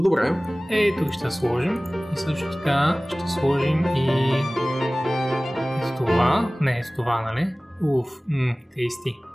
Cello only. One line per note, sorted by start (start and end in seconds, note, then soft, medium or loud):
0.22 0.66 F2 soft
0.71 1.15 F2 soft
1.20 1.63 F2 soft
1.68 2.10 F2 soft
2.16 2.58 F2 soft
2.64 3.05 F2 soft
3.11 3.53 F2 medium
3.60 4.02 F2 medium
4.08 4.51 A#2 medium
4.57 5.00 C3 medium
5.05 5.50 C3 medium
5.56 6.02 C3 medium
6.07 6.36 F2 medium